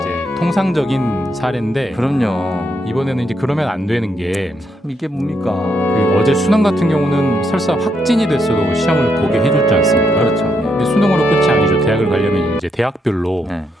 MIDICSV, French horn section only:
0, 0, Header, 1, 2, 480
1, 0, Start_track
1, 0, Key_signature, 3, "minor"
1, 0, Tempo, 1065719
1, 838, Tempo, 1109057
1, 839, Time_signature, 6, 3, 24, 8
1, 1798, Tempo, 1069519
1, 2278, Tempo, 946372
1, 3238, Tempo, 896861
1, 5158, Tempo, 930233
1, 6173, End_track
2, 0, Start_track
2, 0, Title_t, "French horn section"
2, 0, Program_c, 0, 60
2, 0, Note_on_c, 0, 64, 50
2, 95, Note_off_c, 0, 64, 0
2, 103, Note_on_c, 0, 65, 53
2, 758, Note_off_c, 0, 65, 0
2, 834, Note_on_c, 0, 61, 47
2, 2107, Note_off_c, 0, 61, 0
2, 2515, Note_on_c, 0, 69, 109
2, 2980, Note_off_c, 0, 69, 0
2, 2998, Note_on_c, 0, 66, 96
2, 3117, Note_off_c, 0, 66, 0
2, 3118, Note_on_c, 0, 69, 91
2, 3231, Note_on_c, 0, 68, 97
2, 3237, Note_off_c, 0, 69, 0
2, 3473, Note_on_c, 0, 69, 99
2, 3477, Note_off_c, 0, 68, 0
2, 3710, Note_on_c, 0, 71, 110
2, 3715, Note_off_c, 0, 69, 0
2, 3829, Note_on_c, 0, 68, 103
2, 3830, Note_off_c, 0, 71, 0
2, 3952, Note_on_c, 0, 69, 117
2, 3953, Note_off_c, 0, 68, 0
2, 4190, Note_on_c, 0, 71, 117
2, 4198, Note_off_c, 0, 69, 0
2, 4436, Note_off_c, 0, 71, 0
2, 4436, Note_on_c, 0, 73, 117
2, 5153, Note_off_c, 0, 73, 0
2, 5383, Note_on_c, 0, 69, 120
2, 5845, Note_off_c, 0, 69, 0
2, 5865, Note_on_c, 0, 68, 103
2, 6105, Note_on_c, 0, 71, 106
2, 6113, Note_off_c, 0, 68, 0
2, 6173, Note_off_c, 0, 71, 0
2, 6173, End_track
0, 0, End_of_file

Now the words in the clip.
이제 통상적인 사례인데 그럼요. 이번에는 이제 그러면 안 되는 게그 이게 뭡니까? 어제 수능 같은 경우는 설사 확진이 됐어도 시험을 보게 해줬지 않습니까? 그렇죠. 예. 근데 수능으로 끝이 아니죠. 대학을 가려면 이제 대학별로 네.